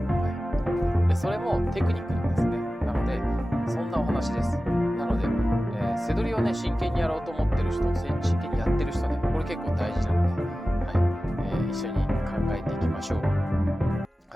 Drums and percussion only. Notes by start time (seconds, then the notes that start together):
0.09 cajon bass
0.24 cajon slap
0.38 cajon slap
0.66 cajon bass, cajon slap
0.81 cajon slap
0.95 cajon slap
1.10 cajon slap
1.24 cajon bass
1.39 cajon slap
1.80 cajon bass, cajon slap
1.96 cajon slap
2.09 cajon slap
2.38 cajon bass
2.53 cajon slap
2.66 cajon slap
2.95 cajon bass, cajon slap
3.10 cajon slap
3.23 cajon slap
3.38 cajon slap
3.52 cajon bass
3.81 cajon slap
4.09 cajon bass, cajon slap
4.24 cajon slap
4.53 cajon slap
4.66 cajon bass
4.81 cajon slap
4.95 cajon slap
5.10 cajon slap
5.24 cajon bass, cajon slap
5.39 cajon slap
5.67 cajon slap
5.81 cajon bass
5.96 cajon slap
6.24 cajon slap
6.38 cajon bass, cajon slap
6.53 cajon slap
6.66 cajon slap
6.81 cajon slap
6.95 cajon bass
7.10 cajon slap
7.23 cajon slap
7.38 cajon slap
7.52 cajon bass, cajon slap
7.67 cajon slap
7.80 cajon slap
7.96 cajon slap
8.09 cajon bass
8.24 cajon slap
8.38 cajon slap
8.66 cajon bass, cajon slap
8.81 cajon slap
8.95 cajon slap
9.10 cajon slap
9.23 cajon bass
9.39 cajon slap
9.52 cajon slap
9.81 cajon bass, cajon slap
9.96 cajon slap
10.24 cajon slap
10.38 cajon bass
10.81 cajon slap
10.95 cajon bass, cajon slap
11.10 cajon slap
11.23 cajon slap
11.38 cajon slap
11.52 cajon bass
11.67 cajon slap
11.81 cajon slap
12.09 cajon bass, cajon slap
12.24 cajon slap
12.53 cajon slap
12.66 cajon bass
12.82 cajon slap
12.95 cajon slap
13.23 cajon bass, cajon slap
13.39 cajon slap
13.81 cajon bass
13.96 cajon slap